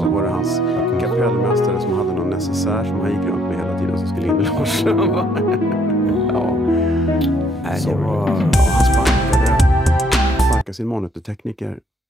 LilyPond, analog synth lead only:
\new Staff \with { instrumentName = "Analog synth lead" } { \time 4/4 \key b \major \tempo 4 = 113 dis'8. e'8. fis'8 ais'8. gis'8. fis'8 | dis'8 cis'2 r4. | dis'8. e'8. fis'8 gis'16 fis'16 e'8 dis'8 fis'8~ | fis'8 e'8. dis'16 cis'8 r2 |
\key c \major g''4. a''8 g''4. a''8 | }